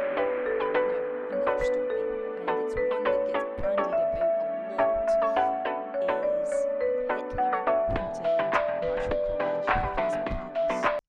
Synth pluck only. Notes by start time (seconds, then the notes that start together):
0.17 B3 D4 E4 G4 B4
0.60 G4 B4
0.74 B3 D4 F#4 A4 B4
1.47 B3 D4 F#4 A4 B4
2.48 B3 D4 F#4 A4 B4
2.91 A4 B4
3.05 B3 D4 F#4 A4 B4
3.34 C#4 E4 G4 A4 C#5
3.78 C#4 E4 G4 A4 C#5
4.78 C#4 E4 G4 A4 C#5
5.22 A4 C#5
5.36 C#4 E4 G4 A4 B4
5.65 B3 D4 F#4 A4 B4
6.08 B3 D4 F#4 A4 B4
7.09 B3 D4 F#4 A4 B4
7.52 A4 C#5
7.67 B3 D4 F#4 A4 C#5
7.96 B3 D4 E4 G4 B4
8.39 B3 D4 E4 G4 B4
9.40 B3 D4 E4 G4 B4
9.83 G4 B4
9.97 B3 D4 F#4 A4 B4
10.69 B3 D4 F#4 A4 B4